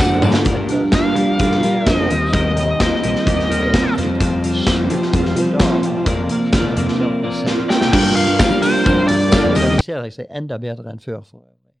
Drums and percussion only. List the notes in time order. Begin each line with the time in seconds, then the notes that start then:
0.22 mid tom, tambourine
0.34 snare
0.45 kick, closed hi-hat
0.69 closed hi-hat
0.92 kick, snare, closed hi-hat
1.16 closed hi-hat
1.39 kick, closed hi-hat
1.51 snare
1.63 closed hi-hat
1.86 kick, snare, closed hi-hat
2.10 closed hi-hat
2.33 kick, closed hi-hat
2.57 closed hi-hat
2.80 kick, snare, closed hi-hat
3.04 closed hi-hat
3.15 snare
3.27 kick, closed hi-hat
3.39 snare
3.52 closed hi-hat
3.74 kick, snare, closed hi-hat
3.98 closed hi-hat
4.21 kick, closed hi-hat
4.44 closed hi-hat
4.67 kick, snare, closed hi-hat
4.90 closed hi-hat
5.02 snare
5.13 kick, closed hi-hat
5.25 snare
5.36 closed hi-hat
5.60 kick, snare, closed hi-hat
5.83 closed hi-hat
6.06 kick, closed hi-hat
6.29 closed hi-hat
6.53 kick, snare, closed hi-hat
6.77 closed hi-hat
6.88 snare
7.46 snare
7.70 snare
7.81 snare
7.93 kick, crash
8.17 open hi-hat, tambourine
8.39 kick, snare, tambourine
8.63 open hi-hat, tambourine
8.86 kick, tambourine
9.09 open hi-hat
9.32 kick, snare, tambourine
9.55 open hi-hat, tambourine